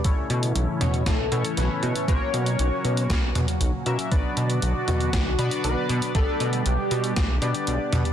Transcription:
0.04 analog synth bass B1, analog synth pad A2 C#3 E3 C#4 E4, analog polysynth A3 C#4 E4 A4 C#5, kick, closed hi-hat
0.30 analog synth bass B2, closed hi-hat
0.43 closed hi-hat
0.55 analog synth bass B1, closed hi-hat
0.81 analog synth bass B2, analog synth lead C#5, closed hi-hat, mid tom
0.94 closed hi-hat
1.06 analog synth bass B1, analog polysynth A3 C#4 E4 A4 C#5, analog synth lead A4, kick, snare, closed hi-hat
1.32 analog synth bass B2, analog polysynth A3 C#4 E4 A4 C#5, closed hi-hat
1.45 closed hi-hat
1.57 analog synth bass B1, analog synth lead B4, snare, closed hi-hat
1.83 analog synth bass B2, closed hi-hat
1.96 closed hi-hat
2.08 analog synth bass B1, analog synth pad A#2 F#3 F#4, analog polysynth A#3 C#4 F#4 A#4 C#5, analog synth lead C#5, kick, closed hi-hat
2.34 analog synth bass B2, closed hi-hat
2.46 closed hi-hat
2.59 analog synth bass B1, closed hi-hat
2.85 analog synth bass B2, closed hi-hat
2.97 closed hi-hat
3.07 analog synth bass B1, analog polysynth A#3 C#4 F#4 A#4 C#5, analog synth lead B4, kick, snare, closed hi-hat
3.35 analog synth bass B2, closed hi-hat, mid tom
3.48 closed hi-hat
3.61 analog synth bass B1, closed hi-hat
3.86 analog synth bass B2, analog polysynth A#3 C#4 F#4 A#4 E5, closed hi-hat
3.99 closed hi-hat
4.11 analog synth bass B1, analog synth pad B2 D3 D4 F#4, analog polysynth B3 D4 F#4 B4 D5, kick, closed hi-hat
4.37 analog synth bass B2, closed hi-hat
4.50 closed hi-hat
4.62 analog synth bass B1, closed hi-hat
4.88 analog synth bass B2, analog synth lead F#4, closed hi-hat, mid tom
5.00 closed hi-hat
5.13 analog synth bass B1, analog polysynth B3 D4 F#4 B4 D5, kick, snare, closed hi-hat
5.39 analog synth bass B2, analog polysynth B3 D4 F#4 B4 D5, closed hi-hat
5.51 closed hi-hat
5.64 analog synth bass B1, analog synth lead B4, closed hi-hat
5.89 analog synth bass B2, closed hi-hat
6.02 closed hi-hat
6.15 analog synth bass B1, analog synth pad D3 G3 G4, analog polysynth B3 D4 G4 B4 D5, analog synth lead A4, kick, closed hi-hat
6.40 analog synth bass B2, closed hi-hat
6.53 closed hi-hat
6.66 analog synth bass B1, analog synth lead G4, closed hi-hat
6.91 analog synth bass B2, closed hi-hat
7.04 closed hi-hat
7.16 analog synth bass B1, analog polysynth B3 D4 G4 B4 D5, kick, snare, closed hi-hat
7.42 analog synth bass B2, analog polysynth B3 D4 G4 B4 D5, closed hi-hat
7.54 closed hi-hat
7.67 analog synth bass B1, closed hi-hat
7.93 analog synth bass B2, closed hi-hat, mid tom
8.05 closed hi-hat

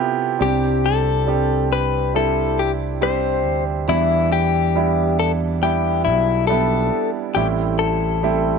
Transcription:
Already playing: grand piano C3 B3 E4 F4 G4 A4
0.39 fingered electric bass C2, grand piano C3 G3 C4 D4 G4, clean electric guitar G4
0.86 clean electric guitar A4
1.27 grand piano G3 C4 D4 G4
1.72 clean electric guitar B4
2.14 grand piano G3 C4 D4 E4, clean electric guitar A4
2.59 clean electric guitar G4
3.01 grand piano G3 C4 D4 G4, clean electric guitar C5
3.45 fingered electric bass D2
3.88 fingered electric bass E2, grand piano E3 G3 B3 D4 E4, clean electric guitar E4
4.32 clean electric guitar G4
4.75 grand piano G3 B3 D4 E4
5.19 clean electric guitar A4
5.62 grand piano G3 B3 D4 E4, clean electric guitar G4
6.05 fingered electric bass B1, clean electric guitar E4
6.47 grand piano G3 B3 D4 E4, clean electric guitar A4
7.35 fingered electric bass A1, grand piano A2 G3 A3 C4 E4, clean electric guitar G4
7.79 clean electric guitar A4
8.23 grand piano G3 A3 C4 E4

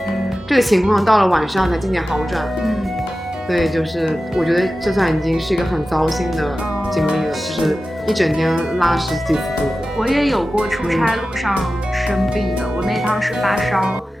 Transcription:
Already playing: upright bass F#2, cuban tres C#4, flute E5
0.08 steel-string acoustic guitar C#3 E3 A#3 C#4 F#4, high bongo
0.33 cuban tres E4
0.58 high bongo
0.83 upright bass F#2, steel-string acoustic guitar E3 A#3 C#4 F#4, cuban tres A#4, high bongo
1.07 muted steel-string acoustic guitar stroke, high bongo
1.33 upright bass C#2, steel-string acoustic guitar E3 A#3 C#4 F#4, cuban tres E4, high bongo
1.57 upright bass B1, steel-string acoustic guitar E3 A#3 C#4 F#4, cuban tres A#3, flute G#4, high bongo, low bongo
1.82 flute A#4, high bongo
2.08 steel-string acoustic guitar B2 F#3 B3 D#4 F#4, cuban tres B3, flute B4, high bongo
2.34 flute D#5
2.57 cuban tres F#4, high bongo
2.83 upright bass F#2, steel-string acoustic guitar F#3 B3 D#4 F#4, flute F#5
3.07 cuban tres B3, flute F#5, muted steel-string acoustic guitar stroke, high bongo
3.33 steel-string acoustic guitar F#3 B3 D#4 F#4, cuban tres F#4, flute D#5
3.58 upright bass E2, steel-string acoustic guitar F#3 B3 D#4 F#4, high bongo, low bongo
3.85 flute E5
4.07 steel-string acoustic guitar B2 E3 G3 B3 F#4, high bongo
4.33 cuban tres F#4
4.58 high bongo
4.82 upright bass B1, steel-string acoustic guitar E3 G3 B3 F#4, cuban tres B4, high bongo
5.07 muted steel-string acoustic guitar stroke, high bongo
5.32 steel-string acoustic guitar E3 G3 B3 F#4, cuban tres F#4, high bongo
5.57 upright bass B1, steel-string acoustic guitar E3 G3 B3 F#4, cuban tres B3, high bongo, low bongo
5.84 flute C5, high bongo
6.07 steel-string acoustic guitar B2 F#3 B3 D#4 F#4, cuban tres B3, flute B4, high bongo, maracas
6.33 flute B4, maracas
6.58 cuban tres D#4, flute D#5, high bongo, maracas
6.83 upright bass F#2, steel-string acoustic guitar F#3 B3 D#4 F#4, flute D#5, maracas
7.08 cuban tres B3, muted steel-string acoustic guitar stroke, high bongo, maracas
7.33 steel-string acoustic guitar F#3 B3 D#4 F#4, cuban tres D#4, maracas
7.58 upright bass E2, steel-string acoustic guitar F#3 B3 D#4 F#4, flute D#5, high bongo, low bongo, maracas
7.83 flute E5, maracas
8.08 steel-string acoustic guitar B2 E3 G3 B3 E4, high bongo, maracas
8.33 cuban tres E4, maracas
8.58 cuban tres B4, high bongo, maracas
8.83 upright bass B1, steel-string acoustic guitar E3 G3 B3 E4, cuban tres E4, flute G5, high bongo, maracas
9.08 flute E5, muted steel-string acoustic guitar stroke, high bongo, maracas
9.33 upright bass G1, steel-string acoustic guitar E3 G3 B3 E4, cuban tres B3, flute E5, high bongo, maracas
9.57 upright bass F#1, steel-string acoustic guitar E3 G3 B3 E4, high bongo, low bongo, maracas
9.83 cuban tres C4, flute B4, high bongo, maracas
10.07 steel-string acoustic guitar F#3 A3 C4 F#4, cuban tres A3, flute A4, high bongo, maracas
10.33 flute A4, maracas
10.58 cuban tres C4, flute C5, high bongo, maracas
10.82 upright bass C2, steel-string acoustic guitar A3 C4 F#4, flute C5, maracas
11.07 cuban tres A3, muted steel-string acoustic guitar stroke, high bongo, maracas
11.32 steel-string acoustic guitar A3 C4 F#4, cuban tres C4, maracas
11.57 upright bass B1, steel-string acoustic guitar F#3 A3 C4 F#4, flute C5, high bongo, low bongo, maracas
11.82 cuban tres F#4, flute D#5, maracas
12.07 steel-string acoustic guitar B2 F#3 B3 D#4 F#4, high bongo, maracas
12.32 cuban tres D#4, maracas
12.57 cuban tres B4, high bongo, maracas
12.81 upright bass B2, steel-string acoustic guitar F#3 B3 D#4 F#4, cuban tres D#4, flute F#5, high bongo, maracas
13.07 flute D#5, muted steel-string acoustic guitar stroke, high bongo, maracas
13.33 steel-string acoustic guitar F#3 B3 D#4 F#4, cuban tres B3, flute D#5, high bongo, maracas
13.57 upright bass B2, steel-string acoustic guitar D#4 F#4, high bongo, low bongo, maracas
13.83 cuban tres D#4, flute C5, high bongo, maracas

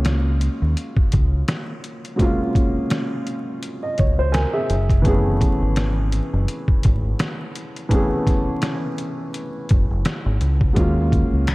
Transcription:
Already playing: fingered electric bass C#2, upright piano F#3 G#3 A#3 C#4 F4
0.05 snare, closed hi-hat
0.41 closed hi-hat
0.62 fingered electric bass D#2
0.77 closed hi-hat
0.97 kick
1.12 fingered electric bass C#2, kick, closed hi-hat
1.48 snare, closed hi-hat
1.84 closed hi-hat
2.05 closed hi-hat
2.16 upright piano F#3 G#3 A#3, kick, closed hi-hat
2.21 upright piano C#4 F4
2.55 kick, closed hi-hat
2.90 snare, closed hi-hat
3.27 closed hi-hat
3.63 closed hi-hat
3.83 upright piano D#5
3.98 fingered electric bass C#2, upright piano C#5, kick, closed hi-hat
4.19 upright piano C5
4.32 upright piano A#4 G#5, snare, closed hi-hat
4.53 upright piano G#4 E5
4.70 fingered electric bass F#1, closed hi-hat
4.90 kick, closed hi-hat
5.02 upright piano E3 A3 B3, kick, closed hi-hat
5.06 upright piano C#4 G#4
5.41 kick, closed hi-hat
5.62 fingered electric bass G#1
5.76 snare, closed hi-hat
6.12 closed hi-hat
6.33 fingered electric bass F#1
6.48 closed hi-hat
6.68 kick
6.83 fingered electric bass G#1, kick, closed hi-hat
7.19 snare, closed hi-hat
7.55 closed hi-hat
7.76 closed hi-hat
7.89 upright piano E3 A3 B3, kick, closed hi-hat
7.93 upright piano C#4 G#4
8.27 kick, snare, closed hi-hat
8.62 snare, closed hi-hat
8.98 closed hi-hat
9.34 closed hi-hat
9.69 fingered electric bass F#1, kick, closed hi-hat
9.90 fingered electric bass F#1
10.05 snare, closed hi-hat
10.26 fingered electric bass G#1
10.41 fingered electric bass C#2, closed hi-hat
10.61 kick
10.73 fingered electric bass D#2, upright piano F#3 G#3 A#3, kick, closed hi-hat
10.78 upright piano C#4 F4
11.12 kick, closed hi-hat
11.33 fingered electric bass C#2
11.47 finger snap, snare, closed hi-hat

